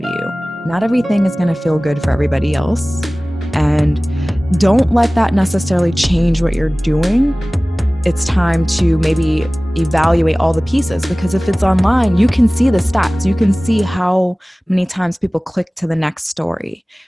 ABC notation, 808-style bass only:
X:1
M:4/4
L:1/16
Q:1/4=120
K:Ebdor
V:1 name="808-style bass" clef=bass
z16 | E,,12 E,,2 E,,2- | E,,2 E,,4 E,,4- E,, F,,4- F,, | F,,,12 F,,2 D,,2- |
D,,2 D,,4 D,,8- D,,2 | E,,12 E,,2 E,,2- | E,,2 E,,4 E,,4- E,, F,,4- F,, |]